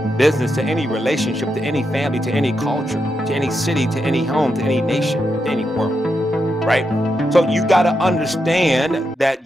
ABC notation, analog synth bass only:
X:1
M:4/4
L:1/8
Q:1/4=105
K:Am
V:1 name="Analog synth bass" clef=bass
A,, D, A,, A, A,, A, E, E | A,, D, A,, A, A,, E, E, A, | A,, D, A,, A, A,, E, E, E | A,, D, A,, A, A,, E, E, E |]